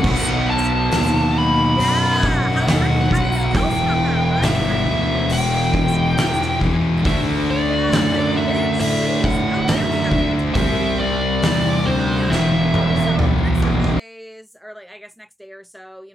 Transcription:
<<
  \new Staff \with { instrumentName = "Lead electric guitar" } { \time 4/4 \key e \minor \tempo 4 = 68 fis''8 a''4 b''4 fis''8 fis''4 | g''4 e''4 g''4. r8 | e''8 d''4 e''8 e''8 fis''8 e''8. r16 | e''8 d''4 c''8 e''4 r4 | }
  \new Staff \with { instrumentName = "Distorted electric guitar" } { \clef bass \time 4/4 \key e \minor <b, fis b>2.~ <b, fis b>8 <b, fis b>8 | <e, b, e>2.~ <e, b, e>8 <e, b, e>8 | <d a d'>2.~ <d a d'>8 <d a d'>8 | <c g c'>2 <e, b, e>2 | }
  \new Staff \with { instrumentName = "Distorted electric guitar" } { \clef bass \time 4/4 \key e \minor <b, fis b>1 | <e, b, e>1 | <d a d'>1 | <c g c'>2 <e, b, e>2 | }
  \new Staff \with { instrumentName = "Distorted electric guitar" } { \clef bass \time 4/4 \key e \minor <b, fis b>4. <b, fis b>2~ <b, fis b>8 | <e, b, e>4. <e, b, e>2~ <e, b, e>8 | <d a d'>4. <d a d'>2~ <d a d'>8 | <c g c'>4. <c g c'>8 <e, b, e>4. <e, b, e>8 | }
  \new Staff \with { instrumentName = "Fingered electric bass" } { \clef bass \time 4/4 \key e \minor b,,4 dis,4 fis,4 dis,8 b,,8 | e,,4 g,,8 d,8 e,,4 e,4 | d,4 fis,4 a,4 fis,8 d,8 | c,4 e,8 d,8 e,,4 b,,4 | }
  \new DrumStaff \with { instrumentName = "Drums" } \drummode { \time 4/4 <cymc bd>4 <hho sn>4 hho8 bd8 <hho sn>8 bd8 | <hho bd>4 <hho sn>4 hho8 bd8 <hho sn>8 bd8 | <hho bd>4 <hho sn>4 hho8 bd8 <hho sn>16 sn16 bd8 | <hho bd>4 <hho sn>4 sn8 tommh16 tommh16 toml8 tomfh16 tomfh16 | }
>>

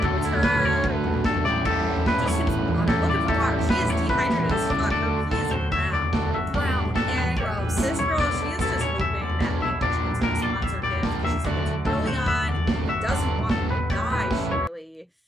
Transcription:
<<
  \new Staff \with { instrumentName = "Clean electric guitar" } { \time 4/4 \key d \major \tempo 4 = 147 a'4 b'8 cis''8 b'4 a'8 d''8 | a'4 b'8 cis''8 b'4 a'8 d''8 | a'4 b'8 cis''8 b'4 a'8 d''8 | d''4 a'8 c''8 e''8 d''4 e''8 |
d''4 a'8 b'8 cis''8 b'4 cis''8 | d''4 a'8 cis''8 e''8 d''4 e''8 | d''4 bes'8 d''8 e''8 d''4 e''8 | d''4 a'8 c''8 e''8 d''4 e''8 |
d''4 a'8 b'8 cis''8 b'4 cis''8 | }
  \new Staff \with { instrumentName = "Overdriven electric guitar" } { \time 4/4 \key d \major <d a d' fis'>8 <a d' fis'>8 <d a d' fis'>8 <a d' fis'>4. <d a d' fis'>8 <a, e g cis' e'>8 | <a, e g cis' e'>8 <g cis' e'>8 <a, e g cis' e'>8 <g cis' e'>4. <e g cis' e'>8 <g cis' e'>8 | <a, e g cis' e'>8 <g cis' e'>8 <a, e g cis' e'>8 <g cis' e'>4. <e g cis' e'>8 <g cis' e'>8 | <a d' fis' a'>8 r8 <a d' fis' a'>8 r4. <a c' fis' a'>8 r8 |
<g b d' g'>8 r8 <g b d' g'>8 r4. <e g cis' e'>8 r8 | <b, fis b d'>8 r8 <b, fis b d'>8 r4. <b, fis b d'>8 r8 | <bes, f bes d'>8 r8 <bes, f bes d'>8 r4. <bes, f bes d'>8 r8 | <d fis a d'>8 r8 <d fis a d'>8 r4. <d a c' fis'>8 r8 |
<d g b d'>8 r8 <d g b d'>8 r4. <e g cis' e'>8 r8 | }
  \new Staff \with { instrumentName = "Clean electric guitar" } { \clef bass \time 4/4 \key d \major << { fis8 e'2. <d b g'>8 | g'2. g'8 r8 | g'2. g'8 d'8 | fis'4 fis8 <d fis c' fis'>4 fis8 fis'8 fis'8~ |
fis'8 fis8 fis'8 b8 g'4 a8 e'8~ | e'8 a8 e'8 cis'8 a4 cis'8 e'8 | <d g bes d'>4 g8 f'8 bes8 g4 bes8 | fis'4 fis8 fis'2 fis'8~ |
fis'8 fis4. g'4 a8 e'8 | } \\ { <d, d>4. d4 fis,8 g,8 a,8~ | a,4 d4. e,4 a,8~ | a,4 d4. e,4 a,8 | d,8 d4 d,8 d4. g,8 |
d2 a,8 e4 b,8 | d2~ d8 d4 b,8 | bes,8 d2~ d8 r4 | d,8 d4 d,8 d8 e,8 fis,8 g,8 |
d4 fis,8 g,8 a,8 e4 b,8 | } >> }
  \new Staff \with { instrumentName = "Fingered electric bass" } { \clef bass \time 4/4 \key d \major d,2 d,8 bes,,4 a,,8~ | a,,4. r8 a,,8 e,4. | a,,2 a,,8 e,8 b,,8 cis,8 | d,4 d,16 r16 d,4. d,8 g,,8 |
g,,4 g,,8 e,8 a,,4 a,,8 b,,8~ | b,,4 b,,8 r8 b,,8 r8 b,,8 b,,8 | bes,,4 bes,,8 bes,,8 bes,,4 cis,4 | d,4 d,16 r16 d,4. a,,8 g,,8 |
g,,4 g,,8 gis,,8 a,,4 a,,8 b,,8 | }
  \new DrumStaff \with { instrumentName = "Drums" } \drummode { \time 4/4 <bd tomfh>8. tomfh16 <bd sn>16 toml16 tomfh8 bd8 tomfh16 toml16 <bd sn toml>16 tomfh16 toml8 | <cymc bd tomfh>8. tomfh16 <bd sn>16 toml16 tomfh8 bd8 tomfh16 toml16 <bd sn toml>16 tomfh16 toml8 | <bd tomfh>8. tomfh16 <bd sn>16 toml16 tomfh8 <bd tommh>8 sn16 toml16 bd8 bd16 tomfh16 | <bd tomfh>16 tomfh8. <bd tomfh toml>16 tomfh16 <tomfh toml>8 <bd tomfh>8 tomfh16 tomfh16 <bd sn>16 tomfh16 tomfh8 |
<bd tomfh>16 tomfh8 toml16 <bd sn tomfh toml>16 tomfh16 <tomfh toml>8 <bd tomfh>8 <tomfh toml>16 tomfh16 <bd sn>8 tomfh8 | <bd tomfh>16 tomfh8. <bd tomfh toml>16 tomfh16 <tomfh toml>8 <bd tomfh>8 tomfh16 tomfh16 <bd sn>16 tomfh16 tomfh8 | <bd tomfh>16 tomfh8 toml16 <bd sn tomfh toml>16 tomfh16 <tomfh toml>8 <bd tomfh>8 <tomfh toml>16 tomfh16 <bd sn>8 tomfh8 | <bd tomfh>16 tomfh8. <bd tomfh toml>16 tomfh16 <tomfh toml>8 <bd tomfh>8 tomfh16 tomfh16 <bd sn>16 tomfh16 tomfh8 |
<bd tomfh>16 tomfh8 toml16 <bd sn tomfh toml>16 tomfh16 <tomfh toml>8 <bd tomfh>8 <tomfh toml>16 tomfh16 <bd sn>8 tomfh8 | }
>>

